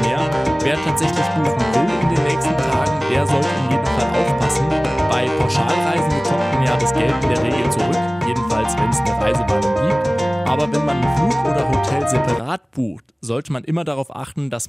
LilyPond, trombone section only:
\new Staff \with { instrumentName = "Trombone section" } { \clef bass \time 4/4 \key g \minor \tempo 4 = 213 <g, g>2~ <g, g>8 r4. | \tuplet 3/2 { <g, g>4 <bes, bes>8~ <bes, bes>8 <a, a>4 } <bes, bes>8 <g, g>4 <bes, bes>8~ | <bes, bes>2~ <bes, bes>8 r4. | \tuplet 3/2 { <g, g>4 <bes, bes>8~ <bes, bes>8 <a, a>4 } <g, g>8 <f f'>4 <g, g>8~ |
<g, g>2~ <g, g>8 <ees ees'>4 r8 | <f f'>4 <g, g>8 <g, g>2~ <g, g>8 | <bes, bes>4 <c c'>8 <g, g>2 r8 | r1 |
r1 | r1 | r1 | }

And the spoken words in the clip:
mehr. Wer tatsächlich buchen will in den nächsten Tagen, der sollte in jedem Fall aufpassen. Bei Pauschalreisen bekommt man ja das Geld in der Regel zurück, jedenfalls wenn es eine Reisewarnung gibt. Aber wenn man einen Flug oder Hotel separat bucht, sollte man immer darauf achten, dass